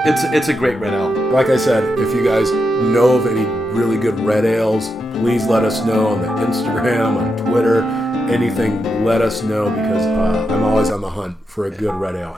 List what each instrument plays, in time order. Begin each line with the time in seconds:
Already playing: clarinet G5
0.04 nylon-string guitar C3 A#3 E4 G4
0.31 nylon-string guitar A#3 E4 G4
0.60 nylon-string guitar G2
0.81 clarinet A4
0.87 nylon-string guitar A#3 E4 G4, clarinet G4
1.15 nylon-string guitar F3 A3 D4 G4
1.42 clarinet A4
1.55 nylon-string guitar A3 D4 G4
1.70 nylon-string guitar C3
1.97 nylon-string guitar A3 D4 G4, clarinet G4
2.26 nylon-string guitar F3
2.52 nylon-string guitar A3 D4 G4
2.80 nylon-string guitar C3
3.07 nylon-string guitar A3 D4 G4
3.36 nylon-string guitar F3 A3 D4 G4
3.75 nylon-string guitar A3 D4 G4
3.90 nylon-string guitar C3
4.17 nylon-string guitar A3 D4 G4
4.45 nylon-string guitar F3
4.72 nylon-string guitar A3 D4 G4
5.00 nylon-string guitar C3
5.14 nylon-string guitar A3 D4 G4
5.26 nylon-string guitar A3 D4 G4, clarinet A#3
5.39 clarinet A3
5.55 nylon-string guitar D3 A3 C4 F4
5.81 clarinet A#3
5.94 nylon-string guitar A3 C4 F4
6.09 nylon-string guitar A2, clarinet C4
6.36 nylon-string guitar A3 C4 F4
6.63 nylon-string guitar D3 A3 C4 F4, clarinet D4
6.78 clarinet A#3
6.90 clarinet C4
7.04 nylon-string guitar A3 C4 F4
7.18 nylon-string guitar A2, clarinet C4
7.45 nylon-string guitar A3 C4 F4, clarinet C4
7.74 nylon-string guitar C3 D#3 A#3 D4
8.13 nylon-string guitar D#3 A#3 D4
8.29 nylon-string guitar G2
8.56 nylon-string guitar D#3 A#3 D4
8.84 nylon-string guitar F3 A3 D#4 F#4
9.11 nylon-string guitar A3 D#4 F#4
9.39 nylon-string guitar C3
9.64 nylon-string guitar A3 D#4 F#4, clarinet A#3
9.77 clarinet A3
9.94 nylon-string guitar D4 A4 C5
10.33 nylon-string guitar D4 A4 C5
10.48 nylon-string guitar F3 D4 A4 C5, clarinet C4
10.75 nylon-string guitar D4 A4 C5